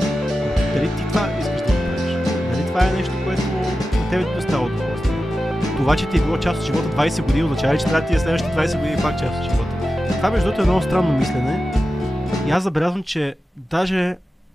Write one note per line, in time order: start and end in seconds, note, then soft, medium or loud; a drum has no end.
0.00 0.46 D2 medium
0.00 0.28 D3 medium
0.00 0.28 A3 medium
0.00 0.18 D4 medium
0.00 0.29 E4 medium
0.00 0.16 F#4 loud
0.00 0.28 F#4 medium
0.00 3.89 A4 medium
0.00 0.15 A4 loud
0.00 0.27 A4 medium
0.00 0.23 D5 loud
0.00 1.64 E5 medium
0.00 1.65 F#5 medium
0.00 1.65 D6 medium
0.00 snare loud
0.00 ride loud
0.00 tambourine medium
0.15 0.28 D4 medium
0.15 0.29 F#4 medium
0.15 0.30 A4 medium
0.22 0.29 C5 medium
0.28 0.57 E4 soft
0.28 0.57 F#4 soft
0.28 0.56 A4 medium
0.28 0.81 D5 medium
0.28 muted overdriven electric guitar stroke medium
0.28 ride medium
0.28 tambourine medium
0.43 0.74 D4 medium
0.43 0.72 F#4 medium
0.43 0.71 A4 medium
0.57 1.54 A1 loud
0.57 0.85 D3 medium
0.57 0.85 A3 medium
0.57 0.86 E4 medium
0.57 0.85 F#4 medium
0.57 0.83 A4 medium
0.57 kick loud
0.57 ride loud
0.57 tambourine medium
0.71 1.01 D4 medium
0.71 0.99 F#4 medium
0.71 0.98 A4 medium
0.85 1.12 E4 soft
0.85 1.13 F#4 medium
0.85 1.12 A4 medium
0.85 ride medium
0.85 tambourine soft
0.98 1.13 F#4 medium
0.98 1.15 A4 medium
1.02 1.12 D4 medium
1.12 1.38 D3 medium
1.12 1.40 A3 medium
1.12 1.27 D4 medium
1.12 1.41 E4 medium
1.12 1.40 F#4 medium
1.12 1.26 F#4 medium
1.12 1.24 A4 loud
1.12 1.39 A4 medium
1.12 1.43 E5 loud
1.12 snare loud
1.12 ride loud
1.12 tambourine loud
1.25 1.39 D4 medium
1.25 1.41 F#4 medium
1.25 1.43 A4 medium
1.39 1.66 D3 medium
1.39 1.55 D4 medium
1.39 1.69 F#4 soft
1.39 1.54 F#4 medium
1.39 1.68 A4 medium
1.39 1.52 A4 medium
1.39 ride medium
1.39 tambourine medium
1.43 1.68 E4 soft
1.43 1.72 D5 medium
1.53 1.68 D4 medium
1.53 1.67 F#4 medium
1.53 1.71 A4 medium
1.67 1.93 F2 loud
1.67 1.96 F3 medium
1.67 2.22 F3 medium
1.67 1.96 G3 medium
1.67 1.96 A3 loud
1.67 1.96 C4 medium
1.67 1.97 C4 medium
1.67 1.98 F4 loud
1.67 1.96 G4 loud
1.67 1.95 A4 medium
1.67 1.99 A4 loud
1.67 3.91 F5 medium
1.67 3.91 G5 medium
1.67 3.91 C6 medium
1.67 kick loud
1.67 ride medium
1.67 tambourine soft
1.71 3.34 C5 medium
1.96 2.71 F2 medium
1.96 2.23 A3 medium
1.96 2.24 C4 medium
1.96 2.24 C4 soft
1.96 2.25 F4 medium
1.96 2.24 G4 soft
1.96 2.24 A4 medium
1.96 2.26 A4 medium
1.96 ride medium
1.96 tambourine medium
2.23 2.66 F3 medium
2.23 2.52 G3 medium
2.23 2.51 A3 loud
2.23 2.53 C4 medium
2.23 2.39 C4 medium
2.23 2.37 F4 loud
2.23 2.52 G4 medium
2.23 2.51 A4 medium
2.23 2.35 A4 loud
2.23 snare loud
2.23 ride loud
2.23 tambourine medium
2.36 2.51 C4 medium
2.36 2.51 F4 medium
2.36 2.52 A4 medium
2.52 2.80 C4 soft
2.52 2.80 G4 medium
2.52 2.80 A4 medium
2.52 muted overdriven electric guitar stroke medium
2.52 ride medium
2.52 tambourine medium
2.65 2.95 C4 medium
2.65 2.93 F4 medium
2.65 2.91 A4 medium
2.79 3.79 C2 loud
2.79 3.08 F3 medium
2.79 3.08 G3 medium
2.79 3.09 C4 loud
2.79 3.08 G4 loud
2.79 3.06 A4 medium
2.79 kick medium
2.79 ride loud
2.79 tambourine medium
2.92 3.23 F4 medium
2.92 3.21 A4 medium
2.96 3.24 C4 medium
3.08 3.35 C4 medium
3.08 3.36 G4 medium
3.08 3.36 A4 medium
3.08 ride medium
3.08 tambourine soft
3.22 3.36 C4 medium
3.22 3.37 F4 medium
3.22 3.38 A4 medium
3.35 3.78 F3 medium
3.35 3.64 G3 medium
3.35 3.62 A3 medium
3.35 3.64 C4 medium
3.35 3.52 C4 loud
3.35 3.51 F4 medium
3.35 3.63 G4 medium
3.35 3.61 A4 medium
3.35 snare loud
3.35 ride medium
3.35 tambourine loud
3.39 3.49 A4 medium
3.50 3.64 C4 medium
3.50 3.64 F4 medium
3.50 3.65 A4 medium
3.62 3.90 A3 medium
3.62 3.80 C4 medium
3.62 3.92 C4 medium
3.62 3.79 F4 medium
3.62 3.92 G4 medium
3.62 3.91 A4 medium
3.62 tambourine medium
3.67 3.77 A4 medium
3.67 snare medium
3.78 3.92 C4 soft
3.78 3.92 F4 medium
3.78 3.91 A4 medium
3.78 snare medium
3.92 4.42 A1 loud
3.92 5.32 A2 medium
3.92 4.20 A2 medium
3.92 4.21 E3 loud
3.92 4.21 G3 medium
3.92 4.21 C4 loud
3.92 4.20 E4 loud
3.92 4.19 A4 medium
3.92 kick loud
3.92 crash loud
4.20 5.04 G3 medium
4.20 4.48 C4 soft
4.20 4.49 E4 soft
4.20 4.48 A4 soft
4.20 4.36 C5 medium
4.20 closed hi-hat medium
4.24 4.47 G3 soft
4.39 4.50 G4 medium
4.47 4.98 A1 medium
4.47 4.77 G3 medium
4.47 5.60 C4 medium
4.47 4.77 C4 medium
4.47 4.76 E4 medium
4.47 snare loud
4.47 closed hi-hat loud
4.52 4.64 E4 medium
4.52 4.75 A4 medium
4.65 4.78 G4 medium
4.76 6.17 E3 medium
4.76 5.03 G3 soft
4.76 5.04 C4 soft
4.76 5.04 E4 soft
4.76 5.03 A4 soft
4.76 closed hi-hat medium
4.80 4.92 C5 medium
4.94 5.06 G4 medium
5.03 6.03 A1 loud
5.03 5.32 A2 medium
5.03 5.32 E3 medium
5.03 5.32 G3 medium
5.03 5.89 G3 medium
5.03 5.31 C4 medium
5.03 5.30 E4 medium
5.03 5.29 A4 medium
5.03 kick loud
5.03 closed hi-hat loud
5.09 5.21 E4 medium
5.22 5.34 G4 medium
5.31 5.59 G3 soft
5.31 5.60 C4 soft
5.31 5.60 E4 soft
5.31 7.55 G4 medium
5.31 5.60 A4 soft
5.31 closed hi-hat medium
5.37 5.49 C5 medium
5.51 5.63 G4 medium
5.60 5.89 G3 medium
5.60 6.71 C4 medium
5.60 5.89 C4 medium
5.60 5.88 E4 medium
5.60 5.76 E4 medium
5.60 5.87 A4 medium
5.60 snare medium
5.60 closed hi-hat medium
5.76 5.89 G4 medium
5.88 6.44 G3 medium
5.88 6.16 G3 soft
5.88 6.17 C4 soft
5.88 6.17 E4 medium
5.88 6.17 A4 soft
5.88 6.99 A4 medium
5.88 kick medium
5.88 closed hi-hat medium
6.16 6.66 A1 loud
6.16 6.45 A2 medium
6.16 7.57 A2 medium
6.16 6.45 E3 medium
6.16 6.45 G3 medium
6.16 6.46 C4 medium
6.16 6.45 E4 medium
6.16 6.43 A4 medium
6.16 kick loud
6.16 closed hi-hat medium
6.44 7.27 G3 medium
6.44 6.72 G3 soft
6.44 6.74 C4 soft
6.44 6.74 E4 soft
6.44 6.73 A4 medium
6.44 closed hi-hat medium
6.71 7.22 A1 medium
6.71 7.01 G3 medium
6.71 7.83 C4 medium
6.71 7.02 C4 medium
6.71 snare loud
6.71 closed hi-hat medium
6.76 7.00 E4 medium
6.76 7.00 A4 medium
7.00 8.13 E3 medium
7.00 7.28 G3 soft
7.00 7.28 C4 soft
7.00 7.28 E4 medium
7.00 7.29 A4 medium
7.00 closed hi-hat medium
7.28 8.02 A1 medium
7.28 7.57 A2 medium
7.28 7.57 E3 medium
7.28 8.13 G3 medium
7.28 7.57 G3 medium
7.28 7.57 C4 medium
7.28 7.57 E4 medium
7.28 7.55 A4 loud
7.28 kick loud
7.28 closed hi-hat medium
7.55 7.84 G3 soft
7.55 7.85 C4 soft
7.55 7.86 E4 medium
7.55 8.12 G4 medium
7.55 7.85 A4 medium
7.55 7.71 E5 loud
7.55 closed hi-hat medium
7.72 7.85 C5 medium
7.85 8.13 G3 medium
7.85 8.13 C4 medium
7.85 8.12 E4 medium
7.85 8.10 A4 medium
7.85 7.99 E5 medium
7.85 snare loud
7.85 closed hi-hat medium
8.00 8.13 E5 medium
8.12 8.86 F1 medium
8.12 8.40 F3 medium
8.12 8.37 C4 soft
8.12 8.38 F4 medium
8.12 8.38 A4 medium
8.12 8.28 C5 medium
8.12 kick loud
8.12 closed hi-hat medium
8.28 8.41 E5 medium
8.37 8.67 F3 medium
8.37 9.24 F3 medium
8.37 8.68 G3 medium
8.37 8.68 C4 medium
8.37 8.67 F4 loud
8.37 8.65 A4 medium
8.37 closed hi-hat medium
8.44 8.56 E5 medium
8.58 8.70 C5 medium
8.66 9.52 A3 medium
8.66 8.93 C4 soft
8.66 8.94 F4 soft
8.66 8.95 A4 soft
8.66 closed hi-hat medium
8.73 8.98 E5 medium
8.93 9.45 F1 medium
8.93 9.23 G3 medium
8.93 9.23 C4 medium
8.93 10.09 C4 medium
8.93 9.21 F4 medium
8.93 9.19 A4 medium
8.93 closed hi-hat loud
8.98 9.53 F5 loud
8.98 snare loud
9.20 9.49 C4 soft
9.20 9.49 F4 soft
9.20 9.49 A4 medium
9.25 10.64 F3 medium
9.25 closed hi-hat medium
9.49 9.79 F3 medium
9.49 9.79 G3 medium
9.49 10.37 A3 medium
9.49 9.79 C4 medium
9.49 9.79 F4 medium
9.49 9.78 A4 medium
9.53 10.50 F1 loud
9.53 kick medium
9.53 closed hi-hat loud
9.80 10.05 C4 soft
9.80 10.05 F4 medium
9.80 10.65 G4 medium
9.80 10.07 A4 soft
9.80 closed hi-hat medium
9.84 9.96 E5 loud
9.97 10.10 C5 medium
10.05 10.35 G3 medium
10.05 10.35 C4 medium
10.05 10.36 F4 medium
10.05 10.34 A4 medium
10.05 closed hi-hat medium
10.10 10.65 C4 medium
10.10 10.23 E5 medium
10.10 snare loud
10.24 10.37 E5 medium
10.35 10.92 A3 medium
10.35 10.62 C4 soft
10.35 10.62 F4 soft
10.35 10.62 A4 medium
10.35 10.51 C5 medium
10.35 kick medium
10.35 closed hi-hat medium
10.52 10.65 E5 medium
10.60 10.90 D3 medium
10.60 10.91 A3 medium
10.60 10.91 E4 medium
10.60 10.91 F#4 medium
10.60 10.89 A4 medium
10.64 11.13 D2 loud
10.64 11.47 D3 medium
10.64 10.79 E5 medium
10.64 kick loud
10.64 closed hi-hat medium
10.81 10.93 C5 medium
10.90 11.74 A3 medium
10.90 11.19 E4 soft
10.90 11.20 F#4 soft
10.90 11.19 A4 medium
10.90 closed hi-hat medium
10.97 11.21 E5 medium
11.18 11.68 D2 medium
11.18 11.47 A3 medium
11.18 11.46 E4 medium
11.18 12.29 E4 medium
11.18 11.46 F#4 medium
11.18 11.44 A4 medium
11.18 11.75 F#5 medium
11.18 snare loud
11.18 closed hi-hat medium
11.45 12.55 D3 medium
11.45 11.72 E4 soft
11.45 11.72 F#4 soft
11.45 11.73 A4 medium
11.45 closed hi-hat medium
11.72 12.00 D2 medium
11.72 12.02 D3 medium
11.72 12.02 A3 medium
11.72 12.55 A3 medium
11.72 12.01 E4 medium
11.72 12.00 F#4 medium
11.72 11.99 A4 medium
11.72 kick medium
11.72 closed hi-hat loud
12.00 12.28 C2 medium
12.00 12.27 E4 medium
12.00 12.27 F#4 medium
12.00 12.55 F#4 medium
12.00 12.28 A4 medium
12.04 closed hi-hat medium
12.26 12.55 A3 medium
12.26 12.55 E4 medium
12.26 12.55 F#4 medium
12.26 12.53 A4 medium
12.31 12.55 B1 medium
12.31 snare medium
12.31 closed hi-hat medium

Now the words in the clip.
Ама дали ти това искаш да го правиш? Дали това е нещо, което на тебе ти доставя удоволствие? Това, че ти е било част от живота 20 години, означава че трябва да ти е следващите 20 години пак част от живота? Това, между другото, е много странно мислене. И аз забелязвам, че даже